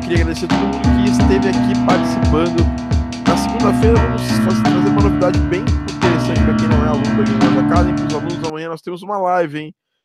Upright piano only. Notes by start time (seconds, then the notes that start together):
Already playing: C#2 B2 E3
0.51 C#2
0.86 B2
1.19 C#2
1.55 B2
1.89 E3
3.27 C#2
3.60 B2
3.97 B1
4.30 A2
4.65 D3
6.03 B1
6.37 A2
6.71 B1
7.06 A2
7.41 D3